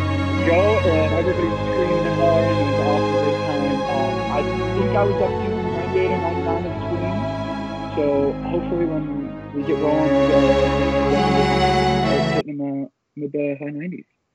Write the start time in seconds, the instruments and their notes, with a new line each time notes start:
Already playing: double bass section F#1, cello section F#2, viola section C#4 D#4, violin section C#5 C#6
0.38 viola section B3, violin section B5
0.81 viola section A3, violin section A5
1.24 double bass section G#1, cello section G#2, viola section G#3 D#4, violin section C5 G#5
2.58 viola section D#4
3.85 double bass section A1, cello section A2, viola section F#3 F#4, violin section C#5
4.75 violin section B4
5.20 double bass section F#1, cello section F#2, viola section A3 F#4, violin section A4 F#5
5.68 viola section B3, violin section E5
6.16 viola section C#4, violin section F#5
6.65 double bass section G#1, cello section G#2, viola section C#4 E4, violin section E4 G#5
8.15 double bass section G#1, cello section G#2, viola section C4
8.64 viola section C#4
9.14 viola section D#4
9.62 double bass section C#2, cello section C#3, viola section G#3 E4, violin section G#4 C#5
11.13 cello section F#3, violin section F#5
11.61 viola section A3
12.05 cello section E3, violin section E5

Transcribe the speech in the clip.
go, and everybody's screaming and hollering. It was an awesome, great time. Um, I think I was up to 98 or 99 in spring. So hopefully, when we get rolling and we get on a consistent schedule, we can start sitting in the mid to high 90s.